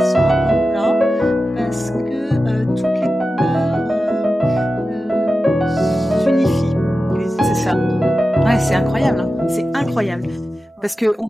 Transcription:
upright piano
Already playing: F#3 B3 F#4 D#5
0.15 C#1 C#2 E5
0.29 F#5
0.49 G#3 B3 E4 E5
0.83 G#3 B3 E4 E5
1.01 C#5
1.19 B1 B2 B4
1.58 G#3 B3 E4
1.94 G#3 B3 E4
2.30 B1 B2
2.67 F#3 B3 D#4
2.84 D#5
3.02 F#3 B3 D#4 E5
3.20 F#5
3.38 E1 E2 G#5
3.55 E5
3.73 G#3 B3 E4 F#5
3.89 D#5
4.08 G#3 B3 E4 E5
4.24 D#5
4.40 B1 B2 E5
4.56 F#5
4.77 G#3 B3 E4
5.09 G#3 B3 E4 E5
5.28 D#5
5.44 E1 E2 C#5
5.61 F#5
5.77 F#3 A3 F#4 E5
6.10 F#3 A3 F#4 D#5
6.26 C#5
6.44 E1 E2
6.76 F#3 A3 F#4
7.09 F#3 A3 F#4
7.39 D#1 D#2 G#5
7.69 F#3 B3 F#4 F#5
8.02 F#3 B3 F#4 E5
8.18 D#5
8.34 C#1 C#2 E5
8.50 F#5
8.67 G#3 B3 C#4 E5
9.01 B1 B2 A3 B3 D#5
9.05 F#4
9.39 E3 B3 E4 E5
9.81 B2
10.23 E2

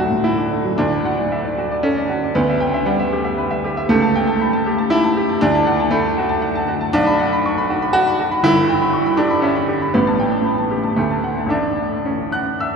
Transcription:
grand piano
Already playing: D2 A2 F#3 A3 D4 F#4 D5 F#5
0.10 A2
0.24 A3 E4
0.38 D4
0.52 A3
0.65 F#3
0.78 D2 D4
0.92 D5
1.05 F#5
1.18 D5
1.32 E5
1.45 D5
1.58 F#4
1.71 D5
1.83 C#4 A4
1.97 D5
2.10 F#4
2.24 D5
2.35 D2 B3
2.49 E5
2.60 G5
2.74 E5
2.86 G3 F#5
3.00 E5
3.12 G4
3.25 E5
3.38 B4
3.51 E5
3.64 G4
3.77 E5
3.89 C#2 A3
4.02 A5
4.16 G5
4.27 A5
4.41 B5
4.53 A5
4.66 G4
4.78 A5
4.90 E4 E5
5.04 A5
5.16 G4
5.29 A5
5.41 D2 D4
5.55 A5
5.67 F#5
5.80 A5
5.91 A3 B5
6.04 A5
6.18 F#4
6.29 A5
6.42 F#5
6.55 A5
6.68 F#4
6.81 A5
6.93 B1 D4
7.07 B5
7.19 F#5
7.33 B5
7.46 C#6
7.58 B5
7.70 F#4
7.82 B5
7.93 F#4 F#5
8.07 B5
8.20 F#4
8.31 B5
8.43 G1 G2 E4
8.56 B5
8.69 G5
8.82 B5
8.93 C#6
9.06 B5
9.17 D4 G4
9.31 B5
9.42 C#4 E5
9.56 B5
9.68 G4
9.82 B5
9.94 A1 A2 B3
10.07 A5
10.19 G5
10.32 A5
10.45 B5
10.58 A5
10.71 G4
10.83 A5
10.96 D2 A3
11.11 A5
11.24 F#5
11.38 A5
11.46 A1 A4 E5
11.50 D4 A5
12.05 C#4
12.32 F#5 F#6
12.60 E5 E6

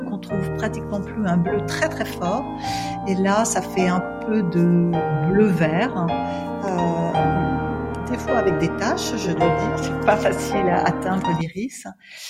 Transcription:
grand piano
Already playing: F3 A#3 D4
0.29 D#1 D#2 G4 A#4 D#5
0.51 D#4
0.71 A#3
0.91 G#3
1.10 A#3
1.29 D#4
1.46 G#1 G#4 C5 F5
1.70 D#4
1.88 C4
2.09 A#3
2.25 C4 G#5
2.46 D#4
2.64 A#1 G5
2.84 D4
3.03 A#3
3.23 G#3
3.41 A#3
3.61 D4
3.74 G5
3.79 C4 A#4 D5 F5
4.01 D4
4.21 A#3
4.39 G#3
4.58 D4
4.75 G#3
4.93 D#1 D#2 A#4 D#5 G5
5.15 D#4
5.34 A#3
5.53 G#3
5.73 A#3
5.92 D#4
6.08 F2 D5 F5 G#5
6.28 D4
6.46 A#3
6.63 G#3
6.78 A#3 A#5
6.99 D4
7.12 D#2 D#5 G5
7.16 D#1 A#4
7.36 D#4
7.55 A#3
7.72 G#3
7.92 A#3
8.11 D#4
8.27 D4 G4 A#4 D#5
8.49 D#4
8.69 A#3
8.87 G#3
9.06 D#4
9.24 G3
9.36 D#2
9.40 D#1 A#4 C5 F5
9.62 D#4
9.81 C4
10.00 A#3
10.17 C4
10.36 D#4
10.52 D4 C5 D#5 G5
10.73 D#4
10.91 C4
11.09 A#3
11.24 D#4 A#5

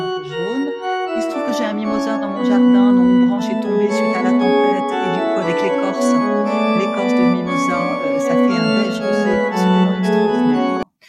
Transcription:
pipe organ
Already playing: F#4
0.31 A#4
0.82 F#4
1.07 E4
1.33 D4
1.84 C#4
2.36 B3
3.38 A3
3.64 G#3
3.89 A3 C#5
4.14 B3
4.40 C#4 G#4
4.91 F#4 A4
5.16 E4
5.42 D4 B4
5.68 C#4
5.94 B3 C#5
6.19 G#3
6.45 A3 D5
6.96 B3
7.46 C#4 C#5
7.73 D4
7.98 C#4
8.24 B3
8.50 A3 F5
9.00 G#3 C#5
9.25 B4
9.52 F#3 A4
10.03 A3 G#4
10.28 B3
10.53 C#4 F#4
10.80 D4

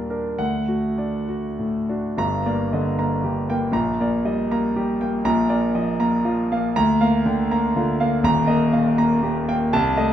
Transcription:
grand piano
Already playing: D#2 A#2 G3 D4 A#4 D5 A#5
0.10 D4 A#4
0.39 D2 F#5
0.68 A3 F#4
0.98 D4 D5
1.28 F#4
1.59 A2
1.89 D4 F#4
2.17 G1 G2 A#5
2.46 A#3 D5
2.73 D3 D#5
2.99 A#3 A#5
3.24 D3 G4
3.50 A#3 G5
3.72 A#1 A#2 A#5
4.00 A#3 D5
4.25 G3 D#5
4.51 A#3 A#5
4.76 G3 G4
5.01 A#3 G5
5.25 A#1 A#2 A#5
5.49 A#3 D5
5.75 F3 D#5
6.00 A#3 A#5
6.25 F3 F4
6.52 A#3 F5
6.76 D2 A#5
7.01 A#3 F5
7.26 D3 G5
7.51 A#3 A#5
7.76 D3 F4
8.00 A#3 F5
8.23 D#1 D#2 A#5
8.47 A#3 D#5
8.73 A#2 F5
8.98 A#3 A#5
9.22 A#2 G4
9.48 A#3 G5
9.73 C2 A5
9.97 A3 D#5

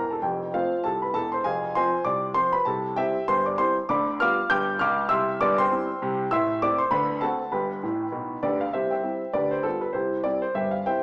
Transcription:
grand piano
Already playing: E1 E2 A#4 A#5
0.11 A4 A5
0.22 F1 F2 G4 G5
0.54 A3 C4 F4 C5 F5
0.84 C2 C3 A4 A5
1.02 B4 B5
1.14 E1 E2 A4 A5
1.32 C5 C6
1.44 F1 F2 G#4 F5 G#5
1.75 F3 C4 F4 C5 G#5 C6
2.04 C2 C3 D5 D6
2.34 F3 C4 F4 C5 C6
2.53 B4 B5
2.65 C2 C3 A4 A5
2.96 G3 C4 E4 G4 E5 G5
3.28 G1 G2 C5 C6
3.46 D5 D6
3.58 G3 C4 E4 C5 C6
3.89 D2 D3 D5 B5 D6
4.20 G3 B3 F4 F5 D6 F6
4.50 G1 G2 G5 D6 G6
4.79 C#2 C#3 F5 D6 F6
5.09 C2 C3 E5 C6 E6
5.41 G1 G2 D5 D6
5.58 C5 G5 C6
5.71 G3 C4 E4
6.02 C2 C3
6.31 A1 A2 E5 C6 E6
6.62 A3 C4 E4 D5 D6
6.78 C5 C6
6.91 D2 D3 B4 B5
7.21 A3 C4 F#4 A4 F#5 A5
7.52 G1 G2 B4 G5 B5
7.83 A1 A2
8.12 B1 B2
8.43 D2 D3 G4 B4 D5
8.61 F5
8.73 C2 C3 G4 C5 E5
8.90 C5 E5 G5
9.03 G3 C4 E4
9.33 D2 D3 G4 B4 D5
9.51 C5
9.63 G3 B3 F4 A4
9.81 B4
9.93 C2 C3 E4 G4 C5
10.24 G3 C4 E4 D5
10.42 C5
10.54 G1 G2 G4 C5 E5
10.71 F5
10.86 G3 C4 E4 C5 E5 G5

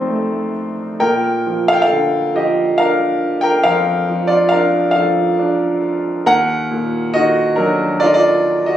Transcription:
grand piano
Already playing: F2 C3 A3 C4 D#4 F4 C5 D5
0.08 A3
1.00 A#2 A#4 G5
1.47 F3
1.68 A4 F5
1.73 G5
1.82 A4 F5
1.91 D3
2.35 F3 G4 D#5
2.78 D4 A#4 F5
3.41 A#4 G5
3.63 F2 A#4 F5
4.09 F3
4.27 F4 D5
4.49 D4 A#4 F5
4.91 A4 F5
4.95 F3
5.39 D4
6.26 D#2 A#4 F#5
6.71 A#2
7.14 D#3 F#4 D#5
7.56 F#3 D4 A#4
8.00 D#3 F4 D5
8.06 D#5
8.14 F4 D5
8.66 F#4 D#5

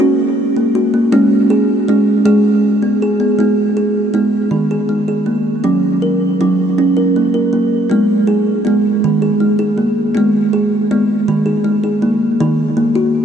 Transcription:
kalimba
0.00 C#4 F#4
0.56 A#3
0.75 F#4
0.94 A#3
1.12 G#3 C#4
1.50 G#4
1.88 G#3 C#4
2.25 G#3 G#4
2.82 B3
3.02 G#4
3.20 B3
3.39 G#3 B3
3.77 G#4
4.14 G#3 B3
4.51 D#3
4.71 G#4
4.89 G#3
5.08 G#4
5.26 A#3
5.64 F#3 C#4
6.02 A#4
6.41 F#3 C#4
6.78 C#4
6.97 A#4
7.16 A#3
7.34 A#4
7.53 A#3
7.90 G#3 B3
8.27 G#4
8.65 G#3 B3
9.04 D#3
9.22 G#4
9.40 G#3
9.59 G#4
9.78 A#3
10.15 G#3 B3
10.53 G#4
10.91 G#3 B3
11.28 D#3
11.46 G#4
11.64 G#3
11.84 G#4
12.02 A#3
12.40 D#3
12.77 A#3
12.95 F#4

